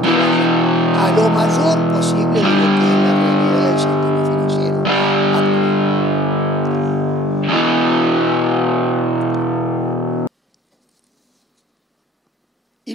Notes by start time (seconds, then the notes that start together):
0.04 E2 B2 E3
2.43 G2 D3 G3
4.85 G2 D3 G3
7.49 E2 B2
7.54 E3